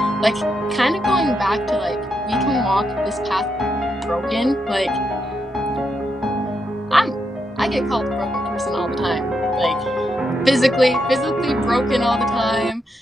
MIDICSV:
0, 0, Header, 1, 2, 480
1, 0, Start_track
1, 0, Key_signature, -5, "major"
1, 0, Tempo, 425834
1, 1184, Time_signature, 6, 3, 24, 8
1, 5497, Tempo, 447427
1, 9337, Tempo, 427350
1, 14123, End_track
2, 0, Start_track
2, 0, Title_t, "Grand piano"
2, 0, Program_c, 0, 0
2, 0, Control_c, 0, 64, 127
2, 0, Note_on_c, 0, 32, 79
2, 0, Note_on_c, 0, 44, 80
2, 0, Note_on_c, 0, 80, 78
2, 0, Note_on_c, 0, 84, 98
2, 119, Note_off_c, 0, 80, 0
2, 226, Note_on_c, 0, 68, 66
2, 360, Note_off_c, 0, 84, 0
2, 464, Note_on_c, 0, 63, 75
2, 467, Note_on_c, 0, 75, 85
2, 606, Note_off_c, 0, 68, 0
2, 696, Note_on_c, 0, 68, 73
2, 847, Note_off_c, 0, 63, 0
2, 849, Note_off_c, 0, 75, 0
2, 939, Note_on_c, 0, 84, 74
2, 1086, Note_off_c, 0, 68, 0
2, 1134, Note_off_c, 0, 32, 0
2, 1140, Note_off_c, 0, 44, 0
2, 1175, Note_on_c, 0, 80, 108
2, 1181, Note_on_c, 0, 36, 88
2, 1182, Note_off_c, 0, 84, 0
2, 1206, Control_c, 0, 64, 0
2, 1364, Control_c, 0, 64, 127
2, 1426, Note_on_c, 0, 75, 75
2, 1561, Note_off_c, 0, 80, 0
2, 1671, Note_on_c, 0, 68, 78
2, 1804, Note_off_c, 0, 75, 0
2, 1895, Note_on_c, 0, 63, 73
2, 1895, Note_on_c, 0, 75, 82
2, 2045, Note_off_c, 0, 68, 0
2, 2131, Note_on_c, 0, 68, 65
2, 2277, Note_off_c, 0, 63, 0
2, 2277, Note_off_c, 0, 75, 0
2, 2378, Note_on_c, 0, 80, 79
2, 2516, Note_off_c, 0, 68, 0
2, 2570, Note_off_c, 0, 36, 0
2, 2601, Note_off_c, 0, 80, 0
2, 2617, Note_on_c, 0, 36, 92
2, 2618, Note_on_c, 0, 80, 100
2, 2634, Control_c, 0, 64, 0
2, 2836, Control_c, 0, 64, 127
2, 2867, Note_on_c, 0, 78, 77
2, 3000, Note_off_c, 0, 80, 0
2, 3105, Note_on_c, 0, 68, 65
2, 3245, Note_off_c, 0, 78, 0
2, 3347, Note_on_c, 0, 63, 76
2, 3347, Note_on_c, 0, 75, 74
2, 3485, Note_off_c, 0, 68, 0
2, 3574, Note_on_c, 0, 68, 64
2, 3724, Note_off_c, 0, 75, 0
2, 3725, Note_off_c, 0, 63, 0
2, 3813, Note_on_c, 0, 78, 71
2, 3956, Note_off_c, 0, 68, 0
2, 4011, Note_off_c, 0, 36, 0
2, 4051, Note_off_c, 0, 78, 0
2, 4053, Note_on_c, 0, 80, 85
2, 4060, Note_on_c, 0, 37, 73
2, 4074, Control_c, 0, 64, 0
2, 4253, Control_c, 0, 64, 127
2, 4302, Note_on_c, 0, 77, 67
2, 4434, Note_off_c, 0, 80, 0
2, 4553, Note_on_c, 0, 68, 61
2, 4679, Note_off_c, 0, 77, 0
2, 4772, Note_on_c, 0, 73, 69
2, 4775, Note_on_c, 0, 61, 58
2, 4926, Note_off_c, 0, 68, 0
2, 5022, Note_on_c, 0, 68, 59
2, 5156, Note_off_c, 0, 73, 0
2, 5158, Note_off_c, 0, 61, 0
2, 5259, Note_on_c, 0, 77, 71
2, 5405, Note_off_c, 0, 68, 0
2, 5458, Note_off_c, 0, 37, 0
2, 5495, Note_on_c, 0, 80, 88
2, 5500, Note_off_c, 0, 77, 0
2, 5501, Note_on_c, 0, 36, 62
2, 5519, Control_c, 0, 64, 0
2, 5687, Control_c, 0, 64, 127
2, 5737, Note_on_c, 0, 63, 55
2, 5743, Note_on_c, 0, 78, 55
2, 5873, Note_off_c, 0, 80, 0
2, 5970, Note_on_c, 0, 68, 48
2, 6115, Note_off_c, 0, 63, 0
2, 6118, Note_off_c, 0, 78, 0
2, 6190, Note_off_c, 0, 36, 0
2, 6210, Note_off_c, 0, 68, 0
2, 6212, Note_on_c, 0, 37, 60
2, 6216, Note_on_c, 0, 80, 74
2, 6229, Control_c, 0, 64, 0
2, 6390, Control_c, 0, 64, 127
2, 6455, Note_on_c, 0, 77, 49
2, 6460, Note_on_c, 0, 61, 47
2, 6601, Note_off_c, 0, 80, 0
2, 6704, Note_on_c, 0, 68, 50
2, 6844, Note_off_c, 0, 77, 0
2, 6846, Note_off_c, 0, 61, 0
2, 6920, Note_off_c, 0, 37, 0
2, 6938, Note_on_c, 0, 32, 55
2, 6944, Note_on_c, 0, 80, 71
2, 6945, Note_off_c, 0, 68, 0
2, 6946, Note_on_c, 0, 44, 55
2, 6964, Control_c, 0, 64, 0
2, 7165, Control_c, 0, 64, 127
2, 7194, Note_on_c, 0, 75, 48
2, 7335, Note_off_c, 0, 80, 0
2, 7423, Note_on_c, 0, 68, 41
2, 7580, Note_off_c, 0, 75, 0
2, 7675, Note_on_c, 0, 72, 50
2, 7676, Note_on_c, 0, 60, 45
2, 7814, Note_off_c, 0, 68, 0
2, 7904, Note_on_c, 0, 68, 45
2, 8061, Note_off_c, 0, 72, 0
2, 8062, Note_off_c, 0, 60, 0
2, 8153, Note_on_c, 0, 75, 46
2, 8296, Note_off_c, 0, 68, 0
2, 8352, Note_off_c, 0, 32, 0
2, 8355, Note_off_c, 0, 44, 0
2, 8393, Note_off_c, 0, 75, 0
2, 8395, Note_on_c, 0, 37, 75
2, 8414, Control_c, 0, 64, 0
2, 8497, Note_on_c, 0, 44, 53
2, 8589, Control_c, 0, 64, 127
2, 8616, Note_on_c, 0, 65, 54
2, 8693, Note_off_c, 0, 44, 0
2, 8739, Note_on_c, 0, 68, 46
2, 8812, Note_off_c, 0, 65, 0
2, 8853, Note_on_c, 0, 73, 60
2, 8933, Note_off_c, 0, 68, 0
2, 8967, Note_on_c, 0, 77, 60
2, 9049, Note_off_c, 0, 73, 0
2, 9086, Note_on_c, 0, 80, 67
2, 9164, Note_off_c, 0, 77, 0
2, 9213, Note_on_c, 0, 85, 75
2, 9282, Note_off_c, 0, 80, 0
2, 9328, Note_on_c, 0, 77, 50
2, 9407, Note_off_c, 0, 85, 0
2, 9451, Note_on_c, 0, 73, 63
2, 9528, Note_off_c, 0, 77, 0
2, 9571, Note_on_c, 0, 68, 64
2, 9651, Note_off_c, 0, 73, 0
2, 9686, Note_on_c, 0, 65, 57
2, 9772, Note_off_c, 0, 68, 0
2, 9782, Note_off_c, 0, 37, 0
2, 9810, Note_on_c, 0, 37, 71
2, 9817, Note_off_c, 0, 65, 0
2, 9849, Control_c, 0, 64, 0
2, 9937, Note_on_c, 0, 44, 62
2, 10018, Control_c, 0, 64, 127
2, 10055, Note_on_c, 0, 66, 58
2, 10136, Note_off_c, 0, 44, 0
2, 10177, Note_on_c, 0, 68, 58
2, 10255, Note_off_c, 0, 66, 0
2, 10301, Note_on_c, 0, 72, 62
2, 10377, Note_off_c, 0, 68, 0
2, 10428, Note_on_c, 0, 78, 63
2, 10499, Note_off_c, 0, 72, 0
2, 10540, Note_on_c, 0, 80, 67
2, 10623, Note_off_c, 0, 78, 0
2, 10666, Note_on_c, 0, 84, 88
2, 10740, Note_off_c, 0, 80, 0
2, 10788, Note_on_c, 0, 78, 58
2, 10864, Note_off_c, 0, 84, 0
2, 10913, Note_on_c, 0, 72, 69
2, 10985, Note_off_c, 0, 78, 0
2, 11035, Note_on_c, 0, 68, 69
2, 11108, Note_off_c, 0, 72, 0
2, 11163, Note_on_c, 0, 66, 59
2, 11226, Note_off_c, 0, 37, 0
2, 11229, Note_off_c, 0, 68, 0
2, 11268, Note_on_c, 0, 29, 80
2, 11281, Note_off_c, 0, 66, 0
2, 11281, Note_on_c, 0, 41, 78
2, 11300, Control_c, 0, 64, 0
2, 11400, Note_on_c, 0, 53, 65
2, 11483, Control_c, 0, 64, 127
2, 11520, Note_on_c, 0, 65, 61
2, 11591, Note_off_c, 0, 53, 0
2, 11644, Note_on_c, 0, 68, 59
2, 11711, Note_off_c, 0, 65, 0
2, 11764, Note_on_c, 0, 73, 68
2, 11833, Note_off_c, 0, 68, 0
2, 11889, Note_on_c, 0, 77, 75
2, 11953, Note_off_c, 0, 73, 0
2, 12010, Note_on_c, 0, 80, 74
2, 12074, Note_off_c, 0, 77, 0
2, 12130, Note_on_c, 0, 85, 95
2, 12195, Note_off_c, 0, 80, 0
2, 12244, Note_on_c, 0, 77, 62
2, 12315, Note_off_c, 0, 85, 0
2, 12366, Note_on_c, 0, 73, 70
2, 12431, Note_off_c, 0, 77, 0
2, 12494, Note_on_c, 0, 68, 72
2, 12552, Note_off_c, 0, 73, 0
2, 12615, Note_on_c, 0, 65, 68
2, 12666, Note_off_c, 0, 29, 0
2, 12673, Note_off_c, 0, 41, 0
2, 12676, Note_off_c, 0, 68, 0
2, 12724, Note_off_c, 0, 65, 0
2, 12727, Note_on_c, 0, 37, 94
2, 12732, Control_c, 0, 64, 0
2, 12844, Note_on_c, 0, 44, 69
2, 12910, Control_c, 0, 64, 127
2, 12965, Note_on_c, 0, 65, 70
2, 13029, Note_off_c, 0, 44, 0
2, 13083, Note_on_c, 0, 68, 62
2, 13149, Note_off_c, 0, 65, 0
2, 13203, Note_on_c, 0, 73, 71
2, 13267, Note_off_c, 0, 68, 0
2, 13319, Note_on_c, 0, 77, 77
2, 13386, Note_off_c, 0, 73, 0
2, 13443, Note_on_c, 0, 80, 84
2, 13503, Note_off_c, 0, 77, 0
2, 13552, Note_on_c, 0, 85, 90
2, 13623, Note_off_c, 0, 80, 0
2, 13676, Note_on_c, 0, 77, 64
2, 13737, Note_off_c, 0, 85, 0
2, 13787, Note_on_c, 0, 73, 71
2, 13859, Note_off_c, 0, 77, 0
2, 13898, Note_on_c, 0, 68, 67
2, 13974, Note_off_c, 0, 73, 0
2, 14016, Note_on_c, 0, 65, 71
2, 14089, Note_off_c, 0, 68, 0
2, 14102, Note_off_c, 0, 37, 0
2, 14123, Note_off_c, 0, 65, 0
2, 14123, End_track
0, 0, End_of_file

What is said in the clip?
like kind of going back to like we can walk this path broken. Like I'm I get called a broken person all the time. Like physically, physically broken all the time.